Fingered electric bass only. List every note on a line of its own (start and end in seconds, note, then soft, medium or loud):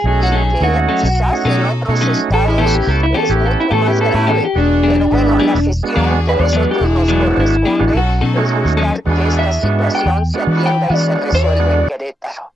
0.04 0.55 B1 loud
0.61 0.86 D#2 medium
1.03 1.29 B1 medium
1.45 1.84 B2 medium
1.89 2.14 B2 medium
2.30 2.81 A1 medium
2.87 3.12 C#2 medium
3.29 3.55 A1 medium
3.71 4.09 A2 medium
4.14 4.39 A2 medium
4.56 5.06 E1 loud
5.12 5.37 G#1 medium
5.55 5.80 E1 medium
5.97 6.35 E2 medium
6.40 6.65 E2 medium
6.81 7.31 E1 loud
7.37 7.63 G#1 loud
7.81 7.92 A1 loud
7.94 8.19 B1 loud
8.22 8.66 B2 medium
8.65 8.90 D#2 medium
9.07 9.57 E2 medium
9.63 9.88 G#2 medium
10.06 10.31 E2 medium
10.47 10.86 E3 medium
10.90 11.15 E3 medium
11.32 11.82 E2 loud